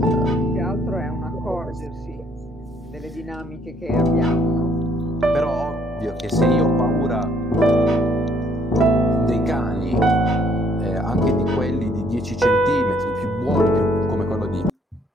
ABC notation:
X:1
M:3/4
L:1/8
Q:1/4=50
K:Am
V:1 name="Grand piano"
[Aa]4- [Aa] z | z2 d2 c2 | d2 e2 ^f2 | z2 B2 A2 |]
V:2 name="Grand piano"
[A,,,C,B,EG]6 | [A,,,E,B,EG]4 [A,,,E,B,EG]2 | [A,,,A,B,EG]2 [A,,,A,B,EG]2 [A,,,A,CEA]2 | [^F,,,A,^CE^G]4 [F,,,A,CEG]2 |]